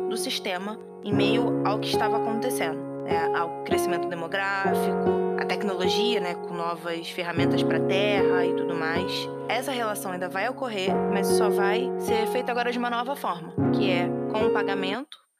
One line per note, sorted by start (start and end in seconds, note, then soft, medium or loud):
0.00 1.11 F#3 medium
0.00 0.17 F#4 medium
0.00 1.13 G#4 medium
0.00 1.14 A#4 medium
0.00 1.12 F5 medium
1.11 4.21 C#3 medium
1.11 4.22 C#4 medium
1.15 4.23 F4 medium
1.15 4.24 B4 medium
1.93 2.50 G#4 medium
3.11 3.68 G#4 medium
3.71 4.06 F4 medium
4.64 7.34 F#3 medium
4.64 7.35 F5 medium
4.69 7.36 G#4 medium
4.69 7.37 A#4 medium
5.06 5.80 F#4 medium
5.84 6.41 G#4 medium
7.37 10.46 C#3 medium
7.37 10.47 C#4 medium
7.41 10.49 B3 medium
7.41 10.48 F4 medium
8.18 8.91 A#4 medium
8.96 9.52 B4 medium
10.87 13.57 F#3 medium
10.87 13.58 F5 medium
10.91 13.59 G#4 medium
10.91 13.60 A#4 medium
11.30 12.03 F#4 medium
12.08 12.64 G#4 medium
13.57 14.95 C#3 medium
13.57 14.95 C#4 medium
13.62 14.95 B3 medium
13.62 14.95 F4 medium
14.41 14.95 A#4 medium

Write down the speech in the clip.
do sistema em meio ao que estava acontecendo né, ao crescimento demográfico, a tecnologia, né, com novas ferramentas para a terra e tudo mais. Essa relação ainda vai ocorrer, mas só vai ser feita agora de uma nova forma, que é com o pagamento.